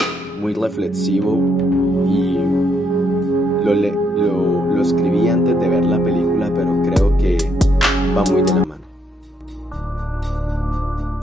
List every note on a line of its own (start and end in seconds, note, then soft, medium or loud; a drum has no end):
0.01 snare loud
0.06 3.48 F#3 medium
0.06 3.48 C#4 medium
0.06 6.92 G#4 medium
3.51 6.93 F3 medium
3.51 6.93 C4 medium
6.96 7.58 F#1 loud
6.96 8.64 F#3 medium
6.96 8.64 C#4 medium
6.96 8.64 G#4 medium
6.96 closed hi-hat medium
7.39 closed hi-hat medium
7.61 8.06 F#1 loud
7.61 closed hi-hat medium
7.83 clap loud
7.83 closed hi-hat medium
8.04 8.25 F1 loud
8.26 closed hi-hat medium
8.47 closed hi-hat medium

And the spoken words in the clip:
muy reflexivo y lo, lo, lo escribí antes de ver la película, pero creo que va muy de la mano.